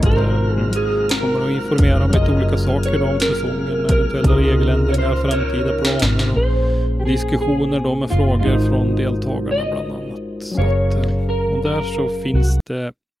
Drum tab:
HH |x---x-x---x-|x---x-x---x-|x---x-x---x-|------------|
SD |------o-----|------o-----|---------ooo|------------|
BD |o---------o-|o---------o-|o-----------|------------|

HH |------------|------------|
SD |------------|------------|
BD |------------|------------|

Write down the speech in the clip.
där Mm. kommer att informera om lite olika saker då, om säsongen, eventuella regeländringar, framtida planer och diskussioner då med frågor från deltagarna bland annat. Så att, eh, och där så finns det